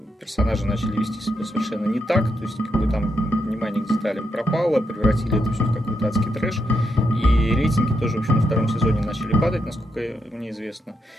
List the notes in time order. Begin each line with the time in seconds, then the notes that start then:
0.38 taiko, taiko low-mid, taiko high, high woodblock
0.53 taiko low-mid
0.68 taiko low-mid, taiko high, high woodblock
0.83 taiko low-mid, taiko high, high woodblock
0.97 taiko high, high woodblock
1.27 taiko high, high woodblock
1.42 taiko high, high woodblock
1.56 taiko high, high woodblock
1.86 taiko high, high woodblock
2.01 high woodblock
2.15 taiko low-mid, taiko high, high woodblock
2.45 taiko high, high woodblock
2.59 taiko high, high woodblock
2.74 taiko, taiko mid, taiko high, high woodblock
2.89 taiko mid
3.03 taiko mid, taiko high, high woodblock
3.18 taiko mid, taiko high, high woodblock
3.32 taiko high, high woodblock
3.61 taiko high, high woodblock
3.76 taiko high, high woodblock
3.89 taiko high, high woodblock
4.19 taiko high, high woodblock
4.33 high woodblock
4.47 taiko mid, taiko high, high woodblock
4.75 taiko high, high woodblock
4.90 taiko high, high woodblock
5.03 taiko, taiko low-mid, taiko high, high woodblock
5.32 taiko low-mid, taiko high, high woodblock
5.46 taiko high, high woodblock
5.60 taiko low-mid, taiko high, high woodblock
5.87 taiko low-mid, taiko high, high woodblock
6.02 taiko low-mid, taiko high, high woodblock
6.15 taiko low-mid, taiko high, high woodblock
6.42 taiko low-mid, taiko high, high woodblock
6.56 taiko low-mid, high woodblock
6.70 taiko low-mid, taiko high, high woodblock
6.97 taiko low-mid, taiko high, high woodblock
7.10 taiko high, high woodblock
7.23 taiko, taiko low-mid, taiko mid, taiko high, high woodblock
7.37 taiko low-mid, taiko mid
7.50 taiko, taiko low-mid, taiko mid, taiko high, high woodblock
7.64 taiko low-mid, taiko mid, taiko high, high woodblock
7.77 taiko low-mid, taiko mid, taiko high, high woodblock
7.90 taiko low-mid, taiko mid
8.03 taiko low-mid, taiko mid, taiko high, high woodblock
8.17 taiko high, high woodblock
8.29 taiko low-mid, taiko mid, taiko high, high woodblock
8.43 taiko low-mid, taiko mid
8.56 taiko low-mid, taiko mid, taiko high, high woodblock
8.69 taiko high, high woodblock
8.81 taiko, taiko low-mid, taiko mid, taiko high, high woodblock
9.08 taiko high, high woodblock
9.21 taiko high, high woodblock
9.33 taiko, taiko low-mid, taiko mid, taiko high, high woodblock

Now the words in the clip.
персонажи начали вести себя совершенно не так, то есть как бы там внимание к деталям пропало, превратили это все в какой-то адский трэш, и рейтинги тоже, в общем, во втором сезоне начали падать, насколько мне известно.